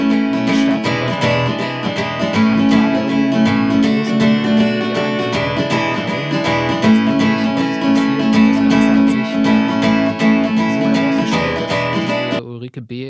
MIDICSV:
0, 0, Header, 1, 2, 480
1, 0, Start_track
1, 0, Key_signature, 3, "major"
1, 0, Tempo, 374065
1, 1088, Time_signature, 4, 2, 24, 8
1, 15900, End_track
2, 0, Start_track
2, 0, Title_t, "Steel-string acoustic guitar"
2, 0, Program_c, 0, 25
2, 0, Note_on_c, 0, 61, 53
2, 130, Note_on_c, 0, 52, 65
2, 139, Note_off_c, 0, 61, 0
2, 141, Note_on_c, 0, 57, 67
2, 159, Note_on_c, 0, 61, 72
2, 171, Note_on_c, 0, 64, 75
2, 409, Note_off_c, 0, 64, 0
2, 424, Note_on_c, 0, 64, 64
2, 437, Note_off_c, 0, 61, 0
2, 442, Note_off_c, 0, 52, 0
2, 447, Note_off_c, 0, 57, 0
2, 452, Note_on_c, 0, 61, 53
2, 471, Note_on_c, 0, 57, 52
2, 601, Note_off_c, 0, 64, 0
2, 602, Note_on_c, 0, 45, 79
2, 606, Note_off_c, 0, 57, 0
2, 610, Note_on_c, 0, 52, 90
2, 612, Note_off_c, 0, 61, 0
2, 621, Note_on_c, 0, 57, 84
2, 628, Note_on_c, 0, 61, 94
2, 629, Note_on_c, 0, 64, 81
2, 892, Note_off_c, 0, 64, 0
2, 907, Note_on_c, 0, 64, 65
2, 911, Note_off_c, 0, 61, 0
2, 917, Note_off_c, 0, 45, 0
2, 921, Note_off_c, 0, 52, 0
2, 926, Note_off_c, 0, 57, 0
2, 926, Note_on_c, 0, 61, 55
2, 948, Note_on_c, 0, 57, 52
2, 1074, Note_on_c, 0, 40, 84
2, 1081, Note_on_c, 0, 47, 83
2, 1082, Note_off_c, 0, 64, 0
2, 1088, Note_off_c, 0, 57, 0
2, 1089, Note_on_c, 0, 52, 90
2, 1091, Note_off_c, 0, 61, 0
2, 1093, Note_on_c, 0, 56, 99
2, 1098, Note_on_c, 0, 62, 102
2, 1104, Note_on_c, 0, 64, 105
2, 1365, Note_off_c, 0, 64, 0
2, 1380, Note_on_c, 0, 64, 59
2, 1385, Note_off_c, 0, 62, 0
2, 1392, Note_off_c, 0, 40, 0
2, 1394, Note_off_c, 0, 56, 0
2, 1396, Note_off_c, 0, 47, 0
2, 1400, Note_off_c, 0, 52, 0
2, 1401, Note_on_c, 0, 62, 49
2, 1410, Note_on_c, 0, 56, 55
2, 1425, Note_on_c, 0, 52, 50
2, 1553, Note_off_c, 0, 52, 0
2, 1554, Note_on_c, 0, 40, 90
2, 1558, Note_off_c, 0, 64, 0
2, 1560, Note_off_c, 0, 56, 0
2, 1563, Note_off_c, 0, 62, 0
2, 1563, Note_on_c, 0, 47, 99
2, 1568, Note_on_c, 0, 52, 86
2, 1576, Note_on_c, 0, 56, 90
2, 1579, Note_on_c, 0, 62, 99
2, 1586, Note_on_c, 0, 64, 94
2, 1856, Note_off_c, 0, 64, 0
2, 1871, Note_off_c, 0, 40, 0
2, 1871, Note_off_c, 0, 62, 0
2, 1872, Note_on_c, 0, 64, 62
2, 1876, Note_off_c, 0, 47, 0
2, 1879, Note_off_c, 0, 52, 0
2, 1882, Note_off_c, 0, 56, 0
2, 1886, Note_on_c, 0, 62, 57
2, 1901, Note_on_c, 0, 56, 52
2, 1911, Note_on_c, 0, 52, 48
2, 2018, Note_off_c, 0, 52, 0
2, 2033, Note_on_c, 0, 52, 70
2, 2034, Note_off_c, 0, 56, 0
2, 2043, Note_off_c, 0, 64, 0
2, 2049, Note_on_c, 0, 56, 70
2, 2050, Note_off_c, 0, 62, 0
2, 2064, Note_on_c, 0, 62, 74
2, 2079, Note_on_c, 0, 64, 75
2, 2332, Note_off_c, 0, 64, 0
2, 2344, Note_off_c, 0, 62, 0
2, 2347, Note_on_c, 0, 64, 65
2, 2351, Note_off_c, 0, 52, 0
2, 2359, Note_off_c, 0, 56, 0
2, 2359, Note_on_c, 0, 62, 56
2, 2373, Note_on_c, 0, 56, 55
2, 2384, Note_on_c, 0, 52, 46
2, 2509, Note_off_c, 0, 52, 0
2, 2512, Note_on_c, 0, 40, 79
2, 2520, Note_off_c, 0, 64, 0
2, 2521, Note_off_c, 0, 56, 0
2, 2521, Note_on_c, 0, 47, 74
2, 2525, Note_on_c, 0, 52, 72
2, 2526, Note_off_c, 0, 62, 0
2, 2536, Note_on_c, 0, 56, 82
2, 2539, Note_on_c, 0, 62, 81
2, 2543, Note_on_c, 0, 64, 91
2, 2798, Note_off_c, 0, 64, 0
2, 2813, Note_on_c, 0, 64, 59
2, 2815, Note_off_c, 0, 62, 0
2, 2828, Note_off_c, 0, 56, 0
2, 2830, Note_off_c, 0, 40, 0
2, 2831, Note_on_c, 0, 62, 53
2, 2834, Note_off_c, 0, 47, 0
2, 2836, Note_off_c, 0, 52, 0
2, 2844, Note_on_c, 0, 56, 59
2, 2855, Note_on_c, 0, 52, 54
2, 2986, Note_off_c, 0, 52, 0
2, 2991, Note_on_c, 0, 45, 89
2, 2993, Note_off_c, 0, 64, 0
2, 3001, Note_off_c, 0, 62, 0
2, 3002, Note_on_c, 0, 52, 94
2, 3003, Note_off_c, 0, 56, 0
2, 3008, Note_on_c, 0, 57, 82
2, 3017, Note_on_c, 0, 61, 97
2, 3022, Note_on_c, 0, 64, 99
2, 3287, Note_off_c, 0, 64, 0
2, 3303, Note_on_c, 0, 64, 55
2, 3309, Note_off_c, 0, 45, 0
2, 3312, Note_off_c, 0, 61, 0
2, 3314, Note_off_c, 0, 52, 0
2, 3318, Note_off_c, 0, 57, 0
2, 3328, Note_on_c, 0, 61, 57
2, 3347, Note_on_c, 0, 57, 50
2, 3473, Note_off_c, 0, 57, 0
2, 3474, Note_on_c, 0, 45, 94
2, 3477, Note_off_c, 0, 64, 0
2, 3481, Note_off_c, 0, 61, 0
2, 3481, Note_on_c, 0, 52, 91
2, 3488, Note_on_c, 0, 57, 88
2, 3497, Note_on_c, 0, 61, 100
2, 3502, Note_on_c, 0, 64, 84
2, 3765, Note_off_c, 0, 64, 0
2, 3780, Note_on_c, 0, 64, 63
2, 3789, Note_off_c, 0, 61, 0
2, 3790, Note_off_c, 0, 45, 0
2, 3793, Note_off_c, 0, 52, 0
2, 3797, Note_off_c, 0, 57, 0
2, 3805, Note_on_c, 0, 61, 53
2, 3826, Note_on_c, 0, 57, 50
2, 3947, Note_on_c, 0, 52, 59
2, 3951, Note_off_c, 0, 57, 0
2, 3955, Note_off_c, 0, 64, 0
2, 3964, Note_off_c, 0, 61, 0
2, 3966, Note_on_c, 0, 57, 67
2, 3980, Note_on_c, 0, 61, 68
2, 3994, Note_on_c, 0, 64, 77
2, 4241, Note_off_c, 0, 64, 0
2, 4256, Note_on_c, 0, 64, 66
2, 4263, Note_off_c, 0, 61, 0
2, 4266, Note_off_c, 0, 52, 0
2, 4276, Note_off_c, 0, 57, 0
2, 4279, Note_on_c, 0, 61, 61
2, 4298, Note_on_c, 0, 57, 53
2, 4432, Note_on_c, 0, 45, 76
2, 4433, Note_off_c, 0, 64, 0
2, 4435, Note_off_c, 0, 57, 0
2, 4436, Note_on_c, 0, 52, 89
2, 4439, Note_off_c, 0, 61, 0
2, 4451, Note_on_c, 0, 57, 82
2, 4454, Note_on_c, 0, 61, 92
2, 4459, Note_on_c, 0, 64, 85
2, 4734, Note_off_c, 0, 64, 0
2, 4749, Note_off_c, 0, 45, 0
2, 4750, Note_on_c, 0, 64, 62
2, 4751, Note_off_c, 0, 52, 0
2, 4758, Note_off_c, 0, 57, 0
2, 4760, Note_off_c, 0, 61, 0
2, 4773, Note_on_c, 0, 61, 60
2, 4787, Note_on_c, 0, 57, 55
2, 4907, Note_off_c, 0, 57, 0
2, 4910, Note_on_c, 0, 50, 88
2, 4920, Note_off_c, 0, 64, 0
2, 4922, Note_on_c, 0, 57, 94
2, 4928, Note_off_c, 0, 61, 0
2, 4933, Note_on_c, 0, 62, 94
2, 4943, Note_on_c, 0, 66, 97
2, 5201, Note_off_c, 0, 66, 0
2, 5217, Note_on_c, 0, 66, 57
2, 5225, Note_off_c, 0, 62, 0
2, 5228, Note_off_c, 0, 50, 0
2, 5234, Note_off_c, 0, 57, 0
2, 5240, Note_on_c, 0, 62, 57
2, 5259, Note_on_c, 0, 57, 49
2, 5383, Note_off_c, 0, 57, 0
2, 5386, Note_on_c, 0, 50, 88
2, 5393, Note_off_c, 0, 62, 0
2, 5394, Note_off_c, 0, 66, 0
2, 5399, Note_on_c, 0, 57, 86
2, 5409, Note_on_c, 0, 62, 98
2, 5414, Note_on_c, 0, 66, 100
2, 5680, Note_off_c, 0, 66, 0
2, 5696, Note_on_c, 0, 66, 61
2, 5704, Note_off_c, 0, 62, 0
2, 5706, Note_off_c, 0, 50, 0
2, 5712, Note_off_c, 0, 57, 0
2, 5719, Note_on_c, 0, 62, 54
2, 5737, Note_on_c, 0, 57, 46
2, 5858, Note_off_c, 0, 57, 0
2, 5862, Note_on_c, 0, 50, 73
2, 5873, Note_off_c, 0, 66, 0
2, 5874, Note_on_c, 0, 57, 64
2, 5875, Note_off_c, 0, 62, 0
2, 5890, Note_on_c, 0, 62, 78
2, 5903, Note_on_c, 0, 66, 82
2, 6154, Note_off_c, 0, 66, 0
2, 6169, Note_on_c, 0, 66, 65
2, 6181, Note_off_c, 0, 62, 0
2, 6185, Note_off_c, 0, 50, 0
2, 6190, Note_off_c, 0, 57, 0
2, 6196, Note_on_c, 0, 62, 56
2, 6214, Note_on_c, 0, 57, 50
2, 6339, Note_off_c, 0, 57, 0
2, 6346, Note_on_c, 0, 50, 79
2, 6350, Note_off_c, 0, 66, 0
2, 6353, Note_off_c, 0, 62, 0
2, 6355, Note_on_c, 0, 57, 88
2, 6368, Note_on_c, 0, 62, 89
2, 6376, Note_on_c, 0, 66, 85
2, 6641, Note_off_c, 0, 66, 0
2, 6656, Note_on_c, 0, 66, 64
2, 6667, Note_off_c, 0, 50, 0
2, 6668, Note_off_c, 0, 62, 0
2, 6671, Note_off_c, 0, 57, 0
2, 6684, Note_on_c, 0, 62, 58
2, 6701, Note_on_c, 0, 57, 53
2, 6831, Note_on_c, 0, 40, 89
2, 6834, Note_off_c, 0, 66, 0
2, 6840, Note_on_c, 0, 47, 88
2, 6843, Note_off_c, 0, 62, 0
2, 6844, Note_on_c, 0, 52, 94
2, 6850, Note_off_c, 0, 57, 0
2, 6855, Note_on_c, 0, 56, 88
2, 6859, Note_on_c, 0, 62, 104
2, 6862, Note_on_c, 0, 64, 88
2, 7125, Note_off_c, 0, 64, 0
2, 7140, Note_on_c, 0, 64, 66
2, 7148, Note_off_c, 0, 62, 0
2, 7149, Note_off_c, 0, 40, 0
2, 7154, Note_off_c, 0, 47, 0
2, 7156, Note_off_c, 0, 52, 0
2, 7159, Note_off_c, 0, 56, 0
2, 7163, Note_on_c, 0, 62, 64
2, 7174, Note_on_c, 0, 56, 49
2, 7186, Note_on_c, 0, 52, 51
2, 7309, Note_off_c, 0, 52, 0
2, 7312, Note_on_c, 0, 40, 88
2, 7316, Note_off_c, 0, 64, 0
2, 7317, Note_off_c, 0, 56, 0
2, 7319, Note_on_c, 0, 47, 90
2, 7324, Note_on_c, 0, 52, 101
2, 7328, Note_off_c, 0, 62, 0
2, 7332, Note_on_c, 0, 56, 89
2, 7341, Note_on_c, 0, 62, 100
2, 7344, Note_on_c, 0, 64, 105
2, 7608, Note_off_c, 0, 64, 0
2, 7623, Note_on_c, 0, 64, 57
2, 7628, Note_off_c, 0, 62, 0
2, 7630, Note_off_c, 0, 40, 0
2, 7633, Note_off_c, 0, 47, 0
2, 7636, Note_off_c, 0, 52, 0
2, 7640, Note_off_c, 0, 56, 0
2, 7644, Note_on_c, 0, 62, 64
2, 7656, Note_on_c, 0, 56, 56
2, 7670, Note_on_c, 0, 52, 52
2, 7776, Note_off_c, 0, 52, 0
2, 7792, Note_on_c, 0, 52, 68
2, 7793, Note_off_c, 0, 56, 0
2, 7798, Note_off_c, 0, 64, 0
2, 7805, Note_off_c, 0, 62, 0
2, 7808, Note_on_c, 0, 56, 64
2, 7820, Note_on_c, 0, 62, 77
2, 7834, Note_on_c, 0, 64, 75
2, 8079, Note_off_c, 0, 64, 0
2, 8094, Note_on_c, 0, 64, 65
2, 8097, Note_off_c, 0, 62, 0
2, 8110, Note_off_c, 0, 52, 0
2, 8113, Note_on_c, 0, 62, 61
2, 8114, Note_off_c, 0, 56, 0
2, 8129, Note_on_c, 0, 56, 58
2, 8137, Note_on_c, 0, 52, 48
2, 8264, Note_on_c, 0, 40, 90
2, 8268, Note_off_c, 0, 52, 0
2, 8271, Note_off_c, 0, 56, 0
2, 8274, Note_off_c, 0, 64, 0
2, 8275, Note_off_c, 0, 62, 0
2, 8276, Note_on_c, 0, 47, 86
2, 8283, Note_on_c, 0, 52, 89
2, 8287, Note_on_c, 0, 56, 87
2, 8290, Note_on_c, 0, 62, 83
2, 8298, Note_on_c, 0, 64, 88
2, 8565, Note_off_c, 0, 64, 0
2, 8580, Note_off_c, 0, 62, 0
2, 8581, Note_on_c, 0, 64, 64
2, 8587, Note_off_c, 0, 40, 0
2, 8593, Note_off_c, 0, 47, 0
2, 8594, Note_off_c, 0, 56, 0
2, 8596, Note_off_c, 0, 52, 0
2, 8596, Note_on_c, 0, 62, 55
2, 8610, Note_on_c, 0, 56, 61
2, 8624, Note_on_c, 0, 52, 55
2, 8746, Note_off_c, 0, 52, 0
2, 8753, Note_on_c, 0, 45, 92
2, 8758, Note_off_c, 0, 64, 0
2, 8762, Note_on_c, 0, 52, 89
2, 8765, Note_off_c, 0, 62, 0
2, 8766, Note_off_c, 0, 56, 0
2, 8772, Note_on_c, 0, 57, 93
2, 8778, Note_on_c, 0, 61, 92
2, 8781, Note_on_c, 0, 64, 102
2, 9052, Note_off_c, 0, 64, 0
2, 9067, Note_on_c, 0, 64, 61
2, 9072, Note_off_c, 0, 45, 0
2, 9076, Note_off_c, 0, 52, 0
2, 9077, Note_off_c, 0, 61, 0
2, 9081, Note_off_c, 0, 57, 0
2, 9092, Note_on_c, 0, 61, 60
2, 9106, Note_on_c, 0, 57, 50
2, 9229, Note_on_c, 0, 45, 86
2, 9233, Note_off_c, 0, 57, 0
2, 9239, Note_on_c, 0, 52, 87
2, 9240, Note_off_c, 0, 61, 0
2, 9241, Note_off_c, 0, 64, 0
2, 9248, Note_on_c, 0, 57, 90
2, 9255, Note_on_c, 0, 61, 93
2, 9260, Note_on_c, 0, 64, 86
2, 9529, Note_off_c, 0, 64, 0
2, 9544, Note_on_c, 0, 64, 58
2, 9550, Note_off_c, 0, 45, 0
2, 9553, Note_off_c, 0, 61, 0
2, 9555, Note_off_c, 0, 52, 0
2, 9560, Note_off_c, 0, 57, 0
2, 9568, Note_on_c, 0, 61, 52
2, 9589, Note_on_c, 0, 57, 45
2, 9710, Note_on_c, 0, 52, 67
2, 9713, Note_off_c, 0, 57, 0
2, 9720, Note_off_c, 0, 64, 0
2, 9726, Note_off_c, 0, 61, 0
2, 9728, Note_on_c, 0, 57, 73
2, 9742, Note_on_c, 0, 61, 69
2, 9756, Note_on_c, 0, 64, 79
2, 10009, Note_off_c, 0, 64, 0
2, 10024, Note_on_c, 0, 64, 62
2, 10031, Note_off_c, 0, 52, 0
2, 10038, Note_off_c, 0, 61, 0
2, 10040, Note_off_c, 0, 57, 0
2, 10053, Note_on_c, 0, 61, 61
2, 10071, Note_on_c, 0, 57, 46
2, 10200, Note_off_c, 0, 57, 0
2, 10201, Note_off_c, 0, 64, 0
2, 10203, Note_on_c, 0, 45, 73
2, 10209, Note_on_c, 0, 52, 88
2, 10212, Note_off_c, 0, 61, 0
2, 10216, Note_on_c, 0, 57, 87
2, 10227, Note_on_c, 0, 61, 83
2, 10236, Note_on_c, 0, 64, 89
2, 10498, Note_off_c, 0, 64, 0
2, 10513, Note_on_c, 0, 64, 61
2, 10518, Note_off_c, 0, 45, 0
2, 10521, Note_off_c, 0, 52, 0
2, 10524, Note_off_c, 0, 57, 0
2, 10524, Note_off_c, 0, 61, 0
2, 10539, Note_on_c, 0, 61, 50
2, 10558, Note_on_c, 0, 57, 53
2, 10685, Note_off_c, 0, 57, 0
2, 10685, Note_off_c, 0, 64, 0
2, 10685, Note_on_c, 0, 45, 94
2, 10692, Note_on_c, 0, 52, 91
2, 10693, Note_off_c, 0, 61, 0
2, 10700, Note_on_c, 0, 57, 94
2, 10708, Note_on_c, 0, 61, 98
2, 10714, Note_on_c, 0, 64, 102
2, 10970, Note_off_c, 0, 64, 0
2, 10985, Note_on_c, 0, 64, 64
2, 10994, Note_off_c, 0, 61, 0
2, 10999, Note_off_c, 0, 45, 0
2, 11003, Note_off_c, 0, 52, 0
2, 11007, Note_off_c, 0, 57, 0
2, 11009, Note_on_c, 0, 61, 51
2, 11033, Note_on_c, 0, 57, 46
2, 11160, Note_on_c, 0, 45, 94
2, 11162, Note_off_c, 0, 64, 0
2, 11163, Note_off_c, 0, 57, 0
2, 11169, Note_off_c, 0, 61, 0
2, 11169, Note_on_c, 0, 52, 97
2, 11178, Note_on_c, 0, 57, 99
2, 11184, Note_on_c, 0, 61, 93
2, 11190, Note_on_c, 0, 64, 92
2, 11452, Note_off_c, 0, 64, 0
2, 11467, Note_on_c, 0, 64, 61
2, 11474, Note_off_c, 0, 61, 0
2, 11477, Note_off_c, 0, 45, 0
2, 11482, Note_off_c, 0, 52, 0
2, 11486, Note_off_c, 0, 57, 0
2, 11490, Note_on_c, 0, 61, 50
2, 11510, Note_on_c, 0, 57, 53
2, 11634, Note_off_c, 0, 57, 0
2, 11637, Note_on_c, 0, 52, 66
2, 11643, Note_off_c, 0, 64, 0
2, 11647, Note_off_c, 0, 61, 0
2, 11649, Note_on_c, 0, 57, 65
2, 11662, Note_on_c, 0, 61, 67
2, 11678, Note_on_c, 0, 64, 69
2, 11926, Note_off_c, 0, 64, 0
2, 11941, Note_on_c, 0, 64, 58
2, 11948, Note_off_c, 0, 61, 0
2, 11956, Note_off_c, 0, 52, 0
2, 11962, Note_off_c, 0, 57, 0
2, 11963, Note_on_c, 0, 61, 54
2, 11988, Note_on_c, 0, 57, 53
2, 12115, Note_off_c, 0, 57, 0
2, 12115, Note_on_c, 0, 45, 77
2, 12120, Note_off_c, 0, 64, 0
2, 12121, Note_off_c, 0, 61, 0
2, 12121, Note_on_c, 0, 52, 73
2, 12130, Note_on_c, 0, 57, 86
2, 12137, Note_on_c, 0, 61, 81
2, 12147, Note_on_c, 0, 64, 86
2, 12408, Note_off_c, 0, 64, 0
2, 12423, Note_on_c, 0, 64, 59
2, 12434, Note_off_c, 0, 61, 0
2, 12435, Note_off_c, 0, 45, 0
2, 12438, Note_off_c, 0, 52, 0
2, 12443, Note_off_c, 0, 57, 0
2, 12450, Note_on_c, 0, 61, 53
2, 12472, Note_on_c, 0, 57, 48
2, 12598, Note_off_c, 0, 57, 0
2, 12599, Note_on_c, 0, 45, 94
2, 12601, Note_off_c, 0, 64, 0
2, 12606, Note_off_c, 0, 61, 0
2, 12606, Note_on_c, 0, 52, 94
2, 12614, Note_on_c, 0, 57, 102
2, 12622, Note_on_c, 0, 61, 101
2, 12627, Note_on_c, 0, 64, 91
2, 12893, Note_off_c, 0, 64, 0
2, 12908, Note_on_c, 0, 64, 57
2, 12917, Note_off_c, 0, 45, 0
2, 12918, Note_off_c, 0, 61, 0
2, 12921, Note_off_c, 0, 52, 0
2, 12925, Note_off_c, 0, 57, 0
2, 12934, Note_on_c, 0, 61, 55
2, 12950, Note_on_c, 0, 57, 46
2, 13076, Note_off_c, 0, 57, 0
2, 13076, Note_on_c, 0, 45, 89
2, 13083, Note_off_c, 0, 61, 0
2, 13084, Note_off_c, 0, 64, 0
2, 13085, Note_on_c, 0, 52, 92
2, 13091, Note_on_c, 0, 57, 99
2, 13099, Note_on_c, 0, 61, 94
2, 13109, Note_on_c, 0, 64, 92
2, 13374, Note_off_c, 0, 64, 0
2, 13389, Note_on_c, 0, 64, 65
2, 13396, Note_off_c, 0, 45, 0
2, 13396, Note_off_c, 0, 61, 0
2, 13401, Note_off_c, 0, 52, 0
2, 13404, Note_off_c, 0, 57, 0
2, 13411, Note_on_c, 0, 61, 55
2, 13432, Note_on_c, 0, 57, 50
2, 13556, Note_off_c, 0, 57, 0
2, 13557, Note_on_c, 0, 52, 65
2, 13565, Note_off_c, 0, 64, 0
2, 13572, Note_on_c, 0, 57, 69
2, 13576, Note_off_c, 0, 61, 0
2, 13589, Note_on_c, 0, 61, 71
2, 13599, Note_on_c, 0, 64, 74
2, 13854, Note_off_c, 0, 64, 0
2, 13869, Note_on_c, 0, 64, 66
2, 13877, Note_off_c, 0, 52, 0
2, 13881, Note_off_c, 0, 61, 0
2, 13884, Note_off_c, 0, 57, 0
2, 13896, Note_on_c, 0, 61, 57
2, 13916, Note_on_c, 0, 57, 50
2, 14037, Note_on_c, 0, 45, 79
2, 14041, Note_off_c, 0, 57, 0
2, 14045, Note_off_c, 0, 64, 0
2, 14046, Note_on_c, 0, 52, 87
2, 14047, Note_off_c, 0, 61, 0
2, 14056, Note_on_c, 0, 57, 82
2, 14062, Note_on_c, 0, 61, 98
2, 14068, Note_on_c, 0, 64, 85
2, 14333, Note_off_c, 0, 64, 0
2, 14349, Note_on_c, 0, 64, 64
2, 14355, Note_off_c, 0, 61, 0
2, 14357, Note_off_c, 0, 45, 0
2, 14362, Note_off_c, 0, 52, 0
2, 14367, Note_off_c, 0, 57, 0
2, 14370, Note_on_c, 0, 61, 64
2, 14391, Note_on_c, 0, 57, 51
2, 14518, Note_on_c, 0, 40, 99
2, 14525, Note_off_c, 0, 64, 0
2, 14531, Note_on_c, 0, 47, 94
2, 14535, Note_on_c, 0, 52, 96
2, 14536, Note_off_c, 0, 57, 0
2, 14536, Note_off_c, 0, 61, 0
2, 14541, Note_on_c, 0, 56, 102
2, 14546, Note_on_c, 0, 62, 93
2, 14549, Note_on_c, 0, 64, 97
2, 14815, Note_off_c, 0, 64, 0
2, 14830, Note_on_c, 0, 64, 65
2, 14832, Note_off_c, 0, 62, 0
2, 14838, Note_off_c, 0, 40, 0
2, 14843, Note_off_c, 0, 56, 0
2, 14845, Note_off_c, 0, 47, 0
2, 14846, Note_off_c, 0, 52, 0
2, 14847, Note_on_c, 0, 62, 57
2, 14858, Note_on_c, 0, 56, 49
2, 14871, Note_on_c, 0, 52, 51
2, 14998, Note_off_c, 0, 52, 0
2, 14999, Note_on_c, 0, 40, 80
2, 15006, Note_off_c, 0, 56, 0
2, 15006, Note_off_c, 0, 64, 0
2, 15008, Note_off_c, 0, 62, 0
2, 15010, Note_on_c, 0, 47, 91
2, 15013, Note_on_c, 0, 52, 90
2, 15021, Note_on_c, 0, 56, 92
2, 15023, Note_on_c, 0, 62, 99
2, 15032, Note_on_c, 0, 64, 90
2, 15290, Note_off_c, 0, 64, 0
2, 15305, Note_on_c, 0, 64, 57
2, 15306, Note_off_c, 0, 62, 0
2, 15319, Note_off_c, 0, 40, 0
2, 15321, Note_off_c, 0, 56, 0
2, 15322, Note_on_c, 0, 62, 55
2, 15324, Note_off_c, 0, 47, 0
2, 15326, Note_off_c, 0, 52, 0
2, 15337, Note_on_c, 0, 56, 60
2, 15352, Note_on_c, 0, 52, 52
2, 15465, Note_off_c, 0, 52, 0
2, 15480, Note_on_c, 0, 52, 62
2, 15482, Note_off_c, 0, 56, 0
2, 15484, Note_off_c, 0, 64, 0
2, 15492, Note_off_c, 0, 62, 0
2, 15497, Note_on_c, 0, 56, 70
2, 15510, Note_on_c, 0, 62, 77
2, 15521, Note_on_c, 0, 64, 73
2, 15778, Note_off_c, 0, 64, 0
2, 15793, Note_off_c, 0, 62, 0
2, 15794, Note_on_c, 0, 64, 61
2, 15800, Note_off_c, 0, 52, 0
2, 15808, Note_off_c, 0, 56, 0
2, 15808, Note_on_c, 0, 62, 62
2, 15825, Note_on_c, 0, 56, 59
2, 15834, Note_on_c, 0, 52, 49
2, 15900, Note_off_c, 0, 52, 0
2, 15900, Note_off_c, 0, 56, 0
2, 15900, Note_off_c, 0, 62, 0
2, 15900, Note_off_c, 0, 64, 0
2, 15900, End_track
0, 0, End_of_file